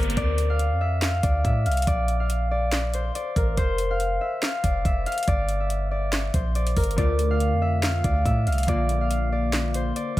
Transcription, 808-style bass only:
0.00 0.16 G1 loud
0.17 0.72 D2 loud
0.71 1.21 F2 loud
1.23 1.44 D2 loud
1.45 1.67 A2 loud
1.66 1.86 C2 loud
1.87 3.11 A#1 loud
3.36 3.57 A1 loud
3.57 4.19 F1 loud
4.64 4.84 F1 loud
4.85 5.06 F1 loud
5.28 6.30 G1 loud
6.34 6.75 A#1 loud
6.77 6.97 G1 loud
6.98 7.53 D2 loud
7.52 8.02 F2 loud
8.04 8.25 D2 loud
8.26 8.48 A2 loud
8.47 8.67 C2 loud
8.68 9.92 A#1 loud

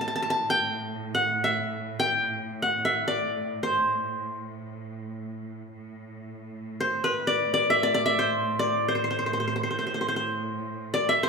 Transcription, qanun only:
0.01 0.07 A5 medium
0.08 0.15 A5 medium
0.16 0.22 A5 medium
0.23 0.30 A5 medium
0.30 1.07 A5 medium
0.50 1.21 G5 medium
1.15 2.06 F#5 medium
1.44 2.36 E5 medium
2.00 2.68 G5 medium
2.62 3.49 F#5 medium
2.85 3.77 E5 medium
3.08 4.06 D5 medium
3.63 5.70 C5 medium
6.80 7.10 C5 medium
7.04 8.14 B4 medium
7.27 7.53 D5 medium
7.54 7.83 D5 medium
7.70 8.05 E5 medium
7.83 7.94 D5 medium
7.94 8.59 D5 medium
8.06 8.97 E5 medium
8.19 8.88 C5 medium
8.59 9.58 D5 medium
8.88 8.95 C5 medium
8.95 9.04 C5 soft
9.04 9.10 C5 soft
9.11 9.18 C5 soft
9.19 9.26 C5 soft
9.26 9.33 C5 soft
9.33 9.40 C5 soft
9.40 9.47 C5 soft
9.48 9.55 C5 soft
9.56 9.63 C5 soft
9.63 9.70 C5 soft
9.71 9.78 C5 soft
9.79 9.86 C5 soft
9.87 9.94 C5 soft
9.94 10.00 C5 soft
10.01 10.08 C5 soft
10.08 10.16 C5 medium
10.16 11.22 C5 soft
10.94 11.10 D5 medium
11.09 11.23 E5 medium
11.23 11.28 C5 medium

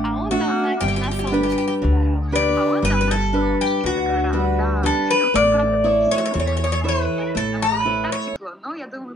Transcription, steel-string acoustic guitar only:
0.00 0.30 A3 soft
0.00 0.30 D4 soft
0.00 0.62 F#5 medium
0.31 0.71 A3 soft
0.31 0.72 D4 soft
0.31 0.72 F#4 medium
0.82 1.80 G3 medium
1.32 2.12 D4 soft
1.32 2.13 G4 soft
1.32 2.13 B4 medium
1.82 2.80 D3 medium
2.32 3.13 D4 soft
2.32 3.13 G4 soft
2.32 3.13 B4 soft
2.82 3.80 G3 medium
3.33 4.14 D4 soft
3.33 4.14 B4 medium
3.83 4.81 D3 medium
4.33 5.14 G3 soft
4.33 4.82 D4 soft
4.33 4.83 B4 soft
4.83 5.24 D4 soft
4.83 5.24 G4 soft
4.83 5.24 B4 medium
5.34 6.32 A3 medium
5.84 6.65 E4 soft
5.84 6.65 A4 soft
5.84 6.65 C#5 soft
6.34 7.32 E3 medium
6.84 7.65 E4 soft
6.84 7.65 A4 soft
6.84 7.65 C#5 medium
7.35 8.32 A3 medium
7.85 8.36 E4 soft
7.85 8.36 A4 soft
7.85 8.36 C#5 soft

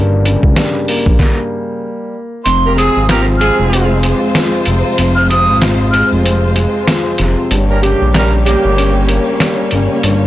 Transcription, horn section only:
2.65 2.75 A#3 medium
2.65 2.75 G4 medium
2.65 2.75 A#4 loud
2.77 3.02 F3 medium
2.77 3.02 C4 medium
2.77 3.02 G#4 loud
3.09 3.24 A#3 medium
3.09 3.24 G4 medium
3.09 3.24 A#4 loud
3.38 3.99 F3 medium
3.38 3.99 C4 medium
3.38 3.99 G#4 loud
7.70 7.80 G3 medium
7.70 7.80 C#4 medium
7.70 7.80 A#4 medium
7.82 8.07 C#3 medium
7.82 8.07 A#3 medium
7.82 8.07 G4 loud
8.15 8.30 G3 medium
8.15 8.30 C#4 medium
8.15 8.30 A#4 loud
8.44 9.04 C#3 medium
8.44 9.04 A#3 medium
8.44 9.04 G4 loud

